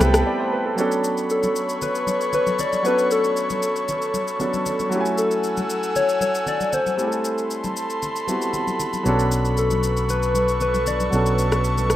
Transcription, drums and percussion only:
0.00 cross-stick, high conga, shaker
0.14 cross-stick, shaker
0.78 shaker
0.92 shaker
1.04 shaker
1.17 shaker
1.30 shaker
1.43 high conga, shaker
1.56 shaker
1.69 shaker
1.82 low conga, shaker
1.95 shaker
2.07 high conga, shaker
2.21 shaker
2.33 low conga, shaker
2.47 high conga, shaker
2.59 low conga, shaker
2.73 high conga, shaker
2.85 shaker
2.98 shaker
3.11 shaker
3.24 shaker
3.36 shaker
3.50 high conga, shaker
3.62 shaker
3.76 shaker
3.88 low conga, shaker
4.02 shaker
4.14 high conga, shaker
4.28 shaker
4.40 low conga, shaker
4.54 high conga, shaker
4.66 low conga, shaker
4.79 high conga, shaker
4.92 shaker
5.05 shaker
5.18 shaker
5.31 shaker
5.44 shaker
5.57 high conga, shaker
5.70 shaker
5.83 shaker
5.96 low conga, shaker
6.09 shaker
6.21 high conga, shaker
6.35 shaker
6.46 low conga, shaker
6.60 high conga, shaker
6.73 low conga, shaker
6.86 high conga, shaker
6.99 shaker
7.12 shaker
7.25 shaker
7.38 shaker
7.51 shaker
7.64 high conga, shaker
7.76 shaker
7.90 shaker
8.02 low conga, shaker
8.16 shaker
8.28 high conga, shaker
8.42 shaker
8.53 low conga, shaker
8.67 high conga, shaker
8.80 low conga, shaker
8.93 high conga, shaker
9.06 shaker
9.19 shaker
9.32 shaker
9.45 shaker
9.57 shaker
9.71 high conga, shaker
9.83 shaker
9.97 shaker
10.09 low conga, shaker
10.23 shaker
10.35 high conga, shaker
10.48 shaker
10.60 low conga, shaker
10.74 high conga, shaker
10.86 low conga, shaker
11.00 high conga, shaker
11.13 shaker
11.26 shaker
11.38 shaker
11.52 cross-stick, shaker
11.64 shaker
11.78 high conga, shaker
11.90 cross-stick, shaker

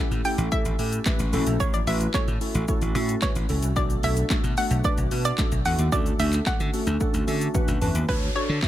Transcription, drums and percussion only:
0.12 closed hi-hat, shaker
0.25 open hi-hat, shaker
0.38 closed hi-hat, shaker
0.52 kick, shaker
0.65 closed hi-hat, shaker
0.79 open hi-hat, shaker
0.92 closed hi-hat, shaker
1.06 kick, snare, clap, shaker
1.19 closed hi-hat, shaker
1.33 open hi-hat, shaker
1.47 closed hi-hat, shaker
1.60 kick, shaker
1.74 closed hi-hat, shaker
1.87 open hi-hat, shaker
2.01 closed hi-hat, shaker
2.14 kick, snare, clap, shaker
2.28 closed hi-hat, shaker
2.41 open hi-hat, shaker
2.55 closed hi-hat, shaker
2.68 kick, shaker
2.82 closed hi-hat, shaker
2.95 open hi-hat, shaker
3.09 closed hi-hat, shaker
3.22 kick, snare, clap, shaker
3.35 closed hi-hat, shaker
3.49 open hi-hat, shaker
3.62 closed hi-hat, shaker
3.76 kick, shaker
3.90 closed hi-hat, shaker
4.03 open hi-hat, shaker
4.17 closed hi-hat, shaker
4.30 kick, snare, clap, shaker
4.44 closed hi-hat, shaker
4.57 open hi-hat, shaker
4.71 closed hi-hat, shaker
4.84 kick, shaker
4.98 closed hi-hat, shaker
5.11 open hi-hat, shaker
5.25 closed hi-hat, shaker
5.38 kick, snare, clap, shaker
5.52 closed hi-hat, shaker
5.65 open hi-hat, shaker
5.79 closed hi-hat, shaker
5.92 kick, shaker
6.06 closed hi-hat, shaker
6.19 open hi-hat, shaker
6.33 clap, closed hi-hat, shaker
6.46 kick, snare, clap, shaker
6.60 closed hi-hat, shaker
6.74 open hi-hat, shaker
6.87 closed hi-hat, shaker
7.00 kick, shaker
7.14 closed hi-hat, shaker
7.28 open hi-hat, shaker
7.41 closed hi-hat, shaker
7.55 kick, high tom, shaker
7.68 closed hi-hat, mid tom, shaker
7.82 mid tom, open hi-hat, shaker
7.95 closed hi-hat, floor tom, shaker
8.09 kick
8.62 kick, snare, clap

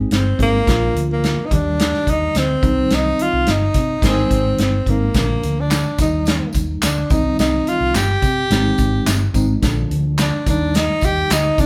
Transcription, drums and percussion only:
0.11 snare, closed hi-hat
0.39 kick, closed hi-hat
0.67 kick, snare, closed hi-hat
0.96 closed hi-hat
1.24 snare, closed hi-hat
1.51 kick, closed hi-hat
1.79 snare, closed hi-hat
1.94 snare
2.07 kick, closed hi-hat
2.35 snare, closed hi-hat
2.63 kick, closed hi-hat
2.90 snare, closed hi-hat
3.19 closed hi-hat
3.46 snare, closed hi-hat
3.74 kick, closed hi-hat
4.02 kick, snare, closed hi-hat
4.18 snare
4.31 kick, closed hi-hat
4.58 snare, closed hi-hat
4.86 kick, closed hi-hat
5.14 kick, snare, closed hi-hat, tambourine
5.43 closed hi-hat, tambourine
5.70 snare, clap, closed hi-hat, tambourine
5.98 kick, closed hi-hat, tambourine
6.25 snare, closed hi-hat, tambourine
6.53 kick, closed hi-hat, tambourine
6.82 snare, clap, closed hi-hat, tambourine
7.10 kick, closed hi-hat, tambourine
7.39 snare, closed hi-hat, tambourine
7.67 closed hi-hat, tambourine
7.95 snare, clap, closed hi-hat, tambourine
8.22 kick, closed hi-hat, tambourine
8.50 snare, closed hi-hat, tambourine
8.78 kick, closed hi-hat, tambourine
9.06 snare, clap, closed hi-hat, tambourine
9.34 kick, closed hi-hat, tambourine
9.62 kick, snare, closed hi-hat, tambourine
9.91 closed hi-hat
10.18 snare, clap, closed hi-hat, tambourine
10.46 kick, closed hi-hat, tambourine
10.74 snare, closed hi-hat, tambourine
11.01 kick, closed hi-hat, tambourine
11.30 snare, clap, closed hi-hat, tambourine
11.58 kick, closed hi-hat, tambourine

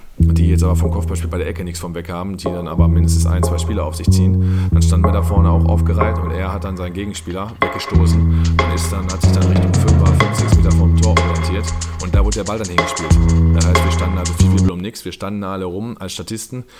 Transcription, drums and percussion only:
0.20 shaker
0.38 shaker
0.71 shaker
0.84 cross-stick, shaker
1.03 shaker
1.35 shaker
1.49 shaker
1.67 shaker
1.99 shaker
2.14 shaker
2.32 shaker
2.46 cross-stick
2.64 shaker
2.78 shaker
2.96 shaker
3.29 shaker
3.43 cross-stick, shaker
3.61 shaker
3.93 shaker
4.07 shaker
4.26 shaker
4.58 shaker
4.72 shaker
4.90 shaker
5.04 cross-stick
5.23 shaker
5.37 shaker
5.55 shaker
5.87 shaker
6.01 cross-stick, shaker
6.19 shaker
6.51 shaker
6.65 shaker
6.83 shaker
7.16 shaker
7.30 shaker
7.48 shaker
7.62 cross-stick
7.80 shaker
7.94 shaker
8.13 shaker
8.45 shaker
8.59 cross-stick, shaker
8.77 shaker
9.09 shaker
9.24 high tom, shaker
9.42 high tom, shaker
9.56 high tom
9.74 mid tom, shaker
9.88 mid tom, shaker
10.06 mid tom, shaker
10.20 cross-stick, mid tom
10.38 mid tom, shaker
10.52 kick, shaker
10.71 shaker
11.03 shaker
11.17 cross-stick, shaker
11.35 shaker
11.67 shaker
11.81 shaker
12.00 shaker
12.14 kick
12.32 shaker
12.46 shaker
12.64 shaker
12.78 cross-stick
12.97 shaker
13.10 kick, shaker
13.29 shaker
13.61 shaker
13.75 cross-stick, shaker
13.93 shaker
14.25 shaker
14.40 shaker
14.58 shaker

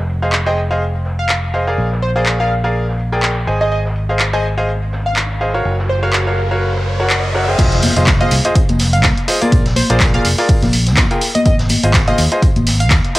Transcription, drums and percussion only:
0.09 closed hi-hat
0.22 closed hi-hat
0.32 clap
0.57 closed hi-hat
0.82 closed hi-hat
1.05 snare, closed hi-hat
1.19 closed hi-hat
1.29 clap
1.54 closed hi-hat
1.78 closed hi-hat
1.92 snare
2.02 closed hi-hat
2.26 clap
2.50 closed hi-hat
2.75 open hi-hat
2.89 snare
2.99 closed hi-hat
3.13 snare
3.23 snare, clap
3.47 closed hi-hat
3.72 closed hi-hat
3.85 snare
3.96 closed hi-hat
4.10 closed hi-hat
4.19 clap
4.44 closed hi-hat
4.68 closed hi-hat
4.92 snare, closed hi-hat
5.06 closed hi-hat
5.16 clap
5.41 closed hi-hat
5.55 closed hi-hat
5.65 closed hi-hat
5.79 snare
5.89 closed hi-hat
6.13 clap
6.38 closed hi-hat
6.62 open hi-hat
6.76 snare
6.86 closed hi-hat
6.99 snare
7.10 clap
7.35 snare, closed hi-hat
7.48 closed hi-hat
7.58 kick, closed hi-hat, crash, tambourine
7.72 snare, closed hi-hat
7.82 closed hi-hat, open hi-hat, tambourine, high conga
7.96 closed hi-hat, tambourine
8.06 kick, snare, clap, closed hi-hat, tambourine
8.20 closed hi-hat, tambourine, high conga
8.31 closed hi-hat, open hi-hat, tambourine
8.45 closed hi-hat, tambourine
8.55 kick, closed hi-hat, tambourine
8.69 closed hi-hat, tambourine, high conga
8.79 snare, closed hi-hat, open hi-hat, tambourine
8.93 closed hi-hat, tambourine
9.03 kick, snare, clap, closed hi-hat, tambourine, high conga
9.17 closed hi-hat
9.28 closed hi-hat, open hi-hat, tambourine
9.42 closed hi-hat, tambourine, high conga
9.52 kick, closed hi-hat, tambourine
9.66 snare, closed hi-hat
9.76 closed hi-hat, open hi-hat, tambourine, high conga
9.90 closed hi-hat, tambourine
10.00 kick, snare, clap, closed hi-hat, tambourine
10.14 closed hi-hat, tambourine, high conga
10.25 closed hi-hat, open hi-hat, tambourine
10.38 open hi-hat, tambourine
10.49 kick, closed hi-hat, open hi-hat, tambourine
10.62 snare, closed hi-hat, tambourine, high conga
10.73 closed hi-hat, open hi-hat, tambourine
10.87 snare, closed hi-hat, tambourine
10.97 kick, snare, clap, closed hi-hat, tambourine, high conga
11.11 closed hi-hat, tambourine
11.21 closed hi-hat, open hi-hat, tambourine
11.35 closed hi-hat, tambourine, high conga
11.45 kick, closed hi-hat, tambourine
11.59 snare, closed hi-hat
11.69 closed hi-hat, open hi-hat, tambourine, high conga
11.83 closed hi-hat, tambourine
11.94 kick, snare, clap, closed hi-hat, tambourine
12.08 closed hi-hat, tambourine, high conga
12.18 closed hi-hat, open hi-hat, tambourine
12.32 closed hi-hat, tambourine
12.42 kick, closed hi-hat, tambourine
12.56 closed hi-hat, tambourine, high conga
12.66 snare, closed hi-hat, open hi-hat, tambourine
12.80 closed hi-hat, tambourine
12.90 kick, snare, clap, closed hi-hat, tambourine, high conga
13.05 closed hi-hat
13.15 closed hi-hat, open hi-hat, tambourine

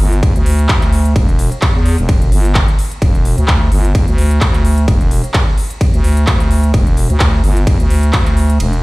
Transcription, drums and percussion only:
0.12 closed hi-hat
0.23 kick, ride
0.36 closed hi-hat
0.46 open hi-hat
0.59 closed hi-hat
0.69 kick, clap, ride
0.82 clap, closed hi-hat
0.93 open hi-hat
1.05 closed hi-hat
1.16 kick, ride
1.29 closed hi-hat
1.39 open hi-hat
1.52 closed hi-hat
1.62 kick, clap, ride
1.86 open hi-hat
1.98 closed hi-hat
2.09 kick, ride
2.22 closed hi-hat
2.32 open hi-hat
2.45 closed hi-hat
2.55 kick, clap, ride
2.68 closed hi-hat
2.79 open hi-hat
2.92 closed hi-hat
3.02 kick, ride
3.15 closed hi-hat
3.25 open hi-hat
3.38 closed hi-hat
3.48 kick, clap, ride
3.72 open hi-hat
3.85 closed hi-hat
3.95 kick, ride
4.08 closed hi-hat
4.18 open hi-hat
4.31 closed hi-hat
4.41 kick, clap, ride
4.54 clap, closed hi-hat
4.65 open hi-hat
4.78 closed hi-hat
4.88 kick, ride
5.01 closed hi-hat
5.11 open hi-hat
5.24 closed hi-hat
5.34 kick, clap, ride
5.58 open hi-hat
5.70 closed hi-hat
5.81 kick, ride
5.94 closed hi-hat
6.04 open hi-hat
6.17 closed hi-hat
6.27 kick, clap, ride
6.40 closed hi-hat
6.51 open hi-hat
6.63 closed hi-hat
6.74 kick, ride
6.87 closed hi-hat
6.97 open hi-hat
7.10 closed hi-hat
7.20 kick, clap, ride
7.44 open hi-hat
7.57 closed hi-hat
7.67 kick, ride
7.80 closed hi-hat
7.90 open hi-hat
8.03 closed hi-hat
8.13 kick, clap, ride
8.26 clap, closed hi-hat
8.37 open hi-hat
8.50 closed hi-hat
8.60 ride
8.73 closed hi-hat

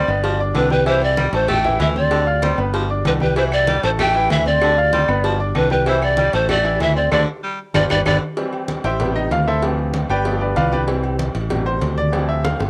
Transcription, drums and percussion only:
0.09 low agogo
0.24 cowbell, high conga
0.39 high conga
0.54 cowbell, high conga, low timbale, low agogo
0.70 high conga, low agogo
0.86 cowbell, low agogo
1.02 high conga, low agogo
1.17 cowbell, high conga, low timbale
1.33 cowbell, high conga, low agogo
1.48 cowbell, high conga, low conga, low agogo
1.64 high conga, low conga, low agogo
1.80 cowbell, high conga, low timbale
1.96 high conga
2.11 cowbell, high conga, low agogo
2.27 high conga
2.42 cowbell, high conga, low timbale, low agogo
2.58 low agogo
2.74 cowbell, high conga
2.90 high conga
3.05 cowbell, high conga, low timbale, low agogo
3.20 high conga, low agogo
3.36 cowbell, low agogo
3.52 high conga, low agogo, claves
3.67 cowbell, high conga, low timbale
3.83 cowbell, high conga, low agogo
3.99 cowbell, high conga, low conga, low agogo, claves
4.14 high conga, low agogo
4.30 cowbell, high conga, low timbale
4.46 high conga
4.61 cowbell, low agogo, claves
4.77 high conga
4.93 cowbell, high conga, low timbale, low agogo
5.08 low agogo, claves
5.24 cowbell, high conga
5.40 high conga
5.55 cowbell, high conga, low timbale, low agogo, claves
5.70 high conga, low agogo
5.86 cowbell, low agogo
6.02 high conga, low agogo, claves
6.17 cowbell, high conga, low timbale
6.33 cowbell, high conga, low agogo
6.49 cowbell, high conga, low conga, low agogo, claves
6.64 high conga, low agogo
6.80 cowbell, high conga, low timbale
7.12 cowbell, high conga, high timbale, claves
7.74 cowbell, high conga, high timbale, claves
7.90 cowbell, high conga, high timbale, claves
8.06 cowbell, high conga, high timbale, claves
8.37 cowbell, high conga, low agogo
8.53 high conga, low agogo
8.68 cowbell, high conga, low timbale
8.84 cowbell, high conga, low agogo
9.00 cowbell, high conga, low conga, low agogo
9.16 high conga, low agogo
9.31 cowbell, high conga, low timbale
9.62 cowbell, low agogo
9.78 high conga
9.94 cowbell, high conga, low timbale, low agogo
10.09 low agogo
10.25 cowbell, high conga
10.41 high conga
10.56 cowbell, high conga, low timbale, low agogo
10.72 high conga, low agogo
10.87 cowbell, high conga, low agogo
11.03 high conga, low agogo
11.19 cowbell, high conga, low timbale
11.35 cowbell, high conga, low agogo
11.50 cowbell, high conga, low conga, low agogo
11.66 high conga, low agogo
11.82 cowbell, high conga, low timbale
11.98 high conga
12.13 cowbell, high conga, low agogo
12.29 high conga
12.45 cowbell, high bongo, high conga, low timbale, low agogo
12.60 high bongo, low agogo

